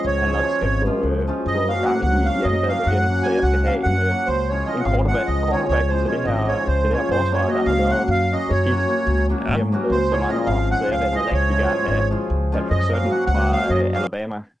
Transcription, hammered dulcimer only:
\new Staff \with { instrumentName = "Hammered dulcimer" } { \time 7/8 \key ges \lydian \tempo 4 = 149 r8 <f aes des' f'>8 <f aes des' f'>8 r8 <f aes des' f'>8 r8 <f aes des' f'>8 | r8 <ges bes des' ges'>8 <ges bes des' ges'>8 r8 <ges bes des' ges'>8 r8 <ges bes des' ges'>8 | r8 <ges bes des' ges'>8 <ges bes des' ges'>8 r8 <ges bes des' ges'>8 r8 <ges bes des' ges'>8 | r8 <f aes des' f'>8 <f aes des' f'>8 r8 <f aes des' f'>8 r8 <f aes des' f'>8 |
r8 <f aes des' f'>8 <f aes des' f'>8 r8 <f aes des' f'>8 r8 <f aes des' f'>8 | r8 <ges bes des' ges'>8 <ges bes des' ges'>8 r8 <ges bes des' ges'>8 r8 <ges bes des' ges'>8 | r8 <ges bes des' ges'>8 <ges bes des' ges'>8 r8 <ges bes des' ges'>8 r8 <ges bes des' ges'>8 | r8 <f aes des' f'>8 <f aes des' f'>8 r8 <f aes des' f'>8 r8 <f aes des' f'>8 |
r8 <f aes des' f'>8 <f aes des' f'>8 r8 <f aes des' f'>8 r8 <f aes des' f'>8 | r8 <ges bes des' ges'>8 <ges bes des' ges'>8 r8 <ges bes des' ges'>8 r8 <ges bes des' ges'>8 | }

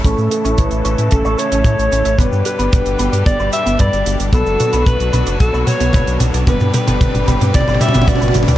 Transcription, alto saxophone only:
\new Staff \with { instrumentName = "Alto saxophone" } { \time 4/4 \key a \mixolydian \tempo 4 = 112 a'4 b'4 a'8 cis''4. | b'8 b'4. d''8 e''8 d''8. r16 | a'4 b'4 a'8 cis''4 r8 | b'8 b'4. d''8 e''8 d''8. r16 | }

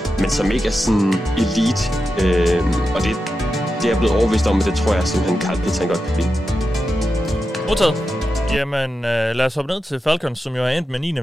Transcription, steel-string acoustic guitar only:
\new Staff \with { instrumentName = "Steel-string acoustic guitar" } { \clef bass \time 4/4 \key e \minor \tempo 4 = 112 g,16 b,16 d16 g16 e8 g,16 r16 b,16 d16 e8 g,16 b,16 d16 g16 | fis8 fis,16 r16 b,16 d16 fis8 fis,16 b,16 d16 b16 fis8 fis,16 r16 | a,16 d16 fis8 fis,16 a,16 d16 a16 fis8 fis,16 r16 a,16 d16 fis8 | a,16 b,16 c16 a16 e8 a,16 r16 b,16 c16 e8 a,16 b,16 c16 a16 | }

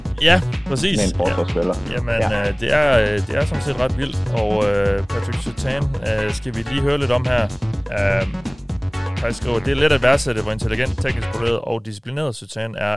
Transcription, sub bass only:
\new Staff \with { instrumentName = "Sub bass" } { \clef bass \time 4/4 \key fis \minor \tempo 4 = 125 fis,,16 r16 fis,,16 r16 fis,,16 r8 fis,,16 r8 fis,,16 r8. cis,16 r16 | r8 fis,,16 r16 fis,,16 r8 fis,,16 r8. fis,16 r8. fis,,16 | fis,,16 r16 fis,,16 r16 fis,,16 r8 fis,,16 r8 fis,,16 r8. cis,16 r16 | r8 fis,,16 r16 fis,,16 r8 fis,,16 r8. fis,16 r8. e,,16 |
fis,,16 r16 fis,,16 r16 fis,,16 r8 fis,,16 r8 fis,,16 r8. cis,16 r16 | r8 fis,,16 r16 fis,,16 r8 fis,,16 r8 cis,16 e,,16 r8. cis,16 | }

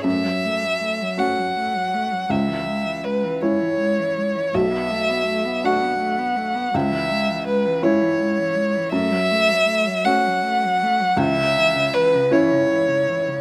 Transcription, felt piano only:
\new Staff \with { instrumentName = "Felt piano" } { \time 6/8 \key fis \minor \tempo 4. = 54 fis,4. <cis' fis'>4. | cis,4. <cis' e'>4. | b,,4. <d' fis'>4. | cis,4. <cis' e'>4. |
fis,4. <cis' fis'>4. | cis,4. <cis' e'>4. | }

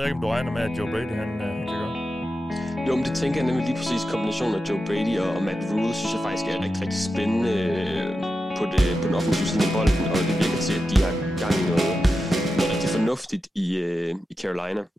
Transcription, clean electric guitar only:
\new Staff \with { instrumentName = "Clean electric guitar" } { \clef bass \time 4/4 \key e \major \tempo 4 = 110 e,8 gis8 b8 e8 gis8 b8 e'8 b8 | e,8 gis8 cis'8 e8 gis8 cis'8 e'8 cis'8 | e8 a8 cis'8 e8 a8 cis'8 e'8 cis'8 | fis,8 a8 cis'8 fis8 a8 cis'8 fis'8 cis'8 |
e,8 e8 gis8 b8 e8 gis8 b8 e8 | e,8 e8 gis8 cis'8 e8 gis8 cis'8 e8 | }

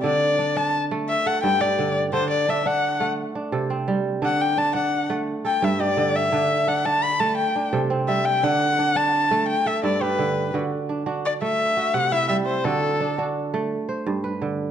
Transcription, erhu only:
\new Staff \with { instrumentName = "Erhu" } { \time 12/8 \key d \mixolydian \tempo 4. = 114 d''4. a''8 r4 e''8 fis''8 g''8 d''4 r8 | c''8 d''8 e''8 fis''4 r2. r8 | fis''8 g''8 a''8 fis''4 r4 g''8 e''8 d''4 e''8~ | e''4 fis''8 a''8 b''8 a''8 g''4 r4 e''8 g''8 |
fis''4. a''4. g''8 e''8 d''8 b'4. | r2 d''8 e''4. fis''8 e''8 e''8 c''8 | a'4. r1 r8 | }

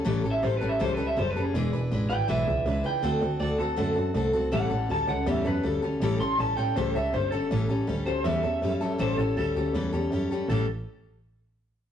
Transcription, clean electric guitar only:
\new Staff \with { instrumentName = "Clean electric guitar" } { \time 4/4 \key a \mixolydian \tempo 4 = 161 \tuplet 3/2 { r4 e''8 c''8 b'8 e''8 c''8 b'8 e''8 c''8 b'8 gis'8~ } | gis'8 r4 g''8 e''4. g''8~ | g''4 d''8 a'2 r8 | fis''4 a''8 fis''8 e''8 b'8 a'8 r8 |
r8 c'''8 a''8 g''8 c''8 e''8 c''8 a'8 | r4. c''8 e''2 | c''8 a'8 a'4 r2 | a'8 r2. r8 | }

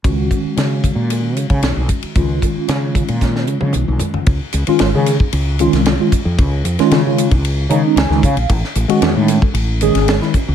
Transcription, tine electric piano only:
\new Staff \with { instrumentName = "Tine electric piano" } { \time 4/4 \key des \mixolydian \tempo 4 = 114 << { r1 | r1 | \key des \major r1 | r2. aes''8 f''8 |
r1 | } \\ { <ees aes des' ges'>1 | <ees aes des' f'>1 | r8. <ees aes des' f'>8 <ees aes des' aes'>8 <des' ees'>16 r8 <ees aes des' f'>8 r16 <ees aes des' f'>16 <des' f'>16 r16 | r8. <ees aes des' f'>8 <ees aes des' f'>8 <des' f'>16 r8 <ees aes des' ees'>8 r16 <ees aes des' ees'>16 <des' f'>16 r16 |
r8. <ees gis cis' ges'>8 <ees gis cis' ees'>8 <cis' a'>16 r8 <ees gis cis' gis'>8 r16 <ees gis cis' e'>16 <cis' ges'>16 r16 | } >> }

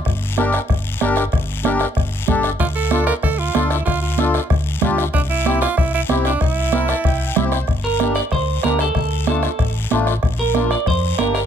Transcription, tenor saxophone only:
\new Staff \with { instrumentName = "Tenor saxophone" } { \time 4/4 \key g \dorian \tempo 4 = 189 r1 | r1 | f'8 a'4 bes'8 a'8 f'4 e'8 | f'8 f'4. r2 |
d'8 e'4 f'8 e'8 e'8 c'8 d'8 | e'2. r4 | r1 | r1 |
r1 | }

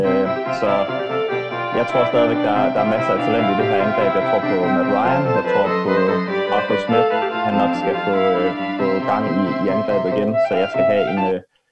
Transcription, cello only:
\new Staff \with { instrumentName = "Cello" } { \clef bass \time 6/8 \key c \major \tempo 4. = 96 c8 c8 c8 c8 c8 c8 | b,8 b,8 b,8 b,8 b,8 b,8 | c8 c8 c8 b,8 b,8 b,8 | c8 c8 c8 c8 c8 c8 |
f,8 f,8 f,8 fis,8 fis,8 fis,8 | g,8 g,8 g,8 a,8 a,8 a,8 | f,8 f,8 f,8 g,8 g,8 g,8 | c8 c8 c8 c8 c8 c8 |
c4. c4. | }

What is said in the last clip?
Øh, så jeg tror stadigvæk, der, der er masser af talent i det her angreb. Jeg tror på Matt Ryan. Jeg tror på Arthur Smith. Han nok skal få, øh, få gang i, i angrebet igen. Så jeg skal have en, øh,